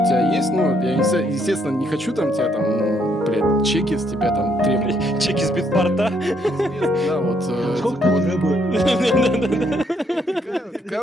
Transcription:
Already playing: F#2 F#3 A#3 A#4 F5 F#5
0.21 D#3
0.58 F#3 D#5
0.95 G#2 C5
1.41 D#4
1.80 D#3
2.18 D#4 C#5
2.38 D#5
2.59 G#3 C#5
2.80 C5
3.00 D#3 G#4
3.21 A#4
3.41 C#2 G#4
3.83 G#3
4.21 G#2 F5
4.59 G#3 D#5
4.99 C#3
5.34 G#2 C#5
5.72 F#2 C5
6.11 F#4
6.47 C#3
6.82 F#4 A#4
7.22 F#3
7.63 C#3
8.01 F#2 D#5
8.42 F#3
8.75 F#3 F#4 C#5
9.11 C2 C5
9.50 D#3

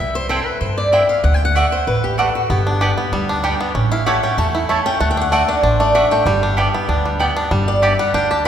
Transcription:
0.00 C2 E5
0.15 C5
0.29 C4 E4 A4 C5 G5
0.46 B4
0.61 G2 C5
0.78 D5
0.92 C4 E4 C5 E5 G5
1.09 F5
1.24 D2 F#5
1.34 G5
1.45 F#5
1.55 A3 F#4 D5 E5 F#5
1.72 C5
1.87 A1 B4
2.04 G4
2.18 A3 F#4 A4 D5 F#5
2.35 F#4
2.50 G1 B3 G4
2.67 D4
2.81 B3 G4 D5 G5
2.98 B3
3.12 D2 G3
3.29 D4
3.43 G3 B3 G4 D5 G5
3.60 B3
3.75 A1 C#4
3.91 E4 F5
4.06 A3 E4 G4 C#5 F#5 A5
4.23 C#4 G5
4.38 E2 A3 A5
4.55 E4
4.69 A3 E4 C#5 A5
4.86 C#4 G5
5.00 D2 A3 F#5
5.11 G5
5.17 D4
5.21 F#5
5.32 A3 F#4 D5 E5 F#5
5.49 D4 D5
5.63 A1 D4 C5
5.80 A3 D5
5.94 A3 D4 F#4 D5 E5 F#5
6.11 A3 G5
6.26 G1 G3
6.43 D4
6.57 G3 B3 G4 D5 G5
6.74 B3
6.88 D2 D4
7.05 G3
7.19 B3 G4 D5 G5
7.37 D4
7.51 G1 G3
7.68 D5
7.82 B3 G4 D5 E5 A5
7.99 G3 F#5
8.14 D2 D4 G5
8.31 G4 A5

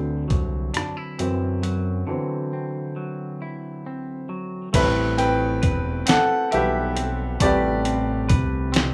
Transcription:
Already playing: D2 D3 E3 F#3 A3 C4
0.28 C2 F#3, kick, closed hi-hat
0.74 F#2 D4, cross-stick, closed hi-hat
0.97 E4
1.19 F#2 E3 F#3 C4, closed hi-hat
1.63 F#3, closed hi-hat
2.07 D3 E3 F#3 C4
2.53 C4
2.96 F#3
3.42 E4
3.86 C4
4.29 F#3
4.73 A1 G3 A3 C4 E4 B4, kick, closed hi-hat, crash
5.18 C4 B4 G5, closed hi-hat
5.62 E1 B4, kick, closed hi-hat
6.06 B1 C4 A4 F#5, snare, closed hi-hat
6.51 B1 E3 G3 G4 B4 E5, closed hi-hat
6.96 C4, closed hi-hat
7.40 A1 C3 G3 A3 G4 B4 D5, kick, closed hi-hat
7.85 C4, closed hi-hat
8.29 C2 B4, kick, closed hi-hat
8.72 C4, closed hi-hat
8.76 snare

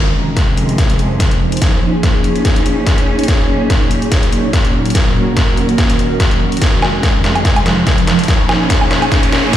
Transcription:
Already playing: F2 C3 F3 G#3 A#4
0.13 C5
0.37 D#4, kick, snare, closed hi-hat
0.57 closed hi-hat
0.69 G#4, closed hi-hat
0.78 kick, snare, closed hi-hat
0.90 closed hi-hat
0.99 closed hi-hat
1.20 kick, snare, closed hi-hat
1.31 closed hi-hat
1.52 closed hi-hat
1.57 closed hi-hat
1.62 A#2 F3 A#3 C#4, kick, snare, closed hi-hat
2.00 C#5, kick, snare, closed hi-hat
2.24 closed hi-hat
2.36 closed hi-hat
2.45 kick, snare, closed hi-hat
2.56 closed hi-hat
2.66 closed hi-hat
2.87 kick, snare, closed hi-hat
2.98 closed hi-hat
3.19 closed hi-hat
3.23 closed hi-hat
3.28 A#2 F#3, kick, snare, closed hi-hat
3.44 C#4
3.70 kick, snare, closed hi-hat
3.91 closed hi-hat
4.02 F#4 A#4, closed hi-hat
4.12 kick, snare, closed hi-hat
4.23 closed hi-hat
4.32 closed hi-hat
4.53 kick, snare, closed hi-hat
4.65 closed hi-hat
4.86 closed hi-hat
4.90 closed hi-hat
4.95 D#2 D#3, kick, snare, closed hi-hat
5.37 kick, snare, closed hi-hat
5.57 closed hi-hat
5.69 closed hi-hat
5.78 kick, snare, closed hi-hat
5.90 closed hi-hat
5.99 closed hi-hat
6.20 kick, snare, closed hi-hat
6.31 closed hi-hat
6.52 closed hi-hat
6.57 closed hi-hat
6.62 F2 C3 F3 G#3, kick, snare, closed hi-hat, riser
6.79 D#4, snare, low woodblock
7.03 kick, snare, closed hi-hat
7.24 snare, closed hi-hat
7.35 G#4, closed hi-hat, low woodblock
7.45 kick, snare, closed hi-hat
7.56 closed hi-hat, low woodblock
7.66 snare, closed hi-hat
7.87 kick, snare, closed hi-hat
7.98 closed hi-hat
8.07 snare, open hi-hat
8.19 closed hi-hat
8.24 closed hi-hat
8.28 A#2 F3 A#3 C#4, kick, snare, closed hi-hat
8.49 snare, low woodblock
8.70 kick, snare, closed hi-hat
8.81 low woodblock
8.91 snare, closed hi-hat
9.02 C#5, closed hi-hat, low woodblock
9.12 kick, snare, closed hi-hat
9.23 closed hi-hat
9.32 snare, closed hi-hat

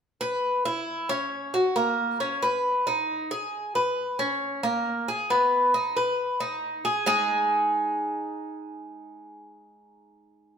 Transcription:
0.21 B4
0.65 E4
1.09 C#4
1.54 F#4
1.76 A#3
2.20 C#4
2.42 B4
2.87 D#4
3.31 G#4
3.75 B4
4.19 C#4
4.63 A#3
5.08 G#4
5.30 B3
5.74 D#4
5.97 B4
6.40 D#4
6.85 G#4
7.06 G#3 D#4 G#4

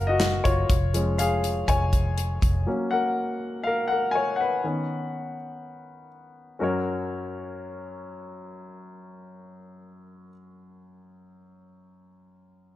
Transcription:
Already playing: F#1 F#3 A#3 C#4 A#4 F5 F#5
0.07 F#4 D#5
0.20 snare, clap, closed hi-hat
0.44 F#1 F4 C#5, kick, closed hi-hat
0.70 F1, kick, closed hi-hat
0.94 F3 G#3 C#4, closed hi-hat
1.18 G#4 F5, closed hi-hat
1.44 closed hi-hat
1.68 F1 C#5 G#5, kick, closed hi-hat
1.93 kick, closed hi-hat
2.18 closed hi-hat
2.42 F1, kick, closed hi-hat
2.66 F#3 A#3 C#4
2.91 A#4 F#5
3.63 A#4 F5
3.88 A#4 F#5
4.11 G#5
4.15 C#5
4.36 F#5
4.41 B4
4.64 D#3 B3 C#4
6.59 F#2 C#4 F#4 A#4 C#5

